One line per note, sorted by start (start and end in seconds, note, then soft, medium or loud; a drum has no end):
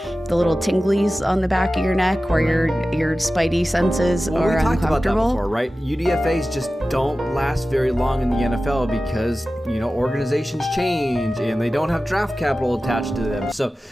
0.03 0.56 F1 medium
0.03 0.40 F4 medium
0.03 0.39 D5 medium
0.40 0.93 A3 medium
0.40 0.94 D#4 medium
0.40 0.94 G4 medium
0.40 0.95 C5 medium
0.40 0.93 D5 medium
0.60 1.12 D#2 medium
0.96 1.14 A3 medium
0.96 1.14 D4 medium
0.96 1.14 D#4 medium
0.96 1.15 G4 medium
1.17 2.26 C2 medium
1.55 1.73 A4 medium
1.55 1.74 F5 loud
1.75 2.09 G4 medium
1.75 2.13 D#5 medium
2.12 2.29 F4 medium
2.12 2.31 D5 medium
2.29 3.19 A#1 loud
2.29 2.65 F4 medium
2.29 2.68 C5 medium
2.69 3.20 D4 medium
2.69 3.26 A#4 loud
3.23 3.41 G#1 medium
3.23 3.77 F4 medium
3.23 3.76 D5 medium
3.42 4.51 F1 medium
3.79 4.51 G#3 medium
3.79 4.38 C4 medium
3.79 4.01 D4 medium
3.79 3.99 D#4 medium
3.79 4.52 G4 medium
3.79 4.00 C5 loud
4.01 4.10 D4 medium
4.01 4.09 A#4 medium
4.39 6.22 C4 medium
4.39 6.22 A4 medium
4.55 5.45 F1 medium
5.48 5.66 D#2 medium
5.68 6.58 C2 medium
6.05 6.77 A3 medium
6.05 6.77 D4 medium
6.05 6.77 D#4 medium
6.05 6.78 G4 medium
6.05 6.25 F5 loud
6.24 6.63 D#5 medium
6.62 6.79 D5 medium
6.62 muted upright bass stroke soft
6.80 7.33 A#1 medium
6.80 7.91 G#4 medium
6.80 7.19 C5 medium
6.84 7.18 F4 medium
7.19 8.28 D4 medium
7.19 8.28 F4 medium
7.19 7.77 A#4 loud
7.36 7.89 B1 medium
7.76 7.93 D5 medium
7.93 9.02 F1 medium
7.93 8.48 F5 medium
7.98 9.05 G#4 medium
7.98 9.04 D5 medium
8.30 9.02 G#3 medium
8.30 9.02 C4 medium
8.30 9.03 D4 medium
8.30 9.03 G5 medium
8.89 9.97 G4 medium
8.89 9.97 A#4 medium
8.89 9.46 D#5 medium
9.05 9.96 D#2 medium
9.46 9.62 C5 medium
9.66 10.00 C#5 medium
10.00 10.17 A#2 medium
10.00 11.11 G4 medium
10.00 11.11 A#4 medium
10.05 10.61 D#5 medium
10.19 11.09 A#1 medium
10.60 10.78 G5 loud
10.79 11.12 F5 loud
11.13 11.30 G#1 medium
11.13 11.34 D#5 medium
11.31 11.84 A#1 medium
11.36 12.43 F4 medium
11.36 12.43 G#4 medium
11.36 11.73 D5 medium
11.73 11.89 C5 medium
11.88 12.40 A1 medium
11.92 12.29 D5 medium
12.29 12.45 D#5 medium
12.44 13.52 F1 medium
12.49 13.41 C5 medium
12.49 13.52 D5 medium
12.49 12.99 G5 medium
12.82 13.52 G#3 medium
12.82 13.52 C4 medium
12.82 13.52 D4 medium
12.82 13.52 G4 medium
13.31 13.39 D#5 medium
13.41 13.52 G#4 medium
13.41 13.52 C5 medium
13.41 13.52 F5 loud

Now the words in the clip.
the little tinglies on the back of your neck where right. your your spidey senses well, are we talked about that before, right? UDFAs just don't last very long in the NFL because, you know, organizations change and they don't have draft capital attached to them. So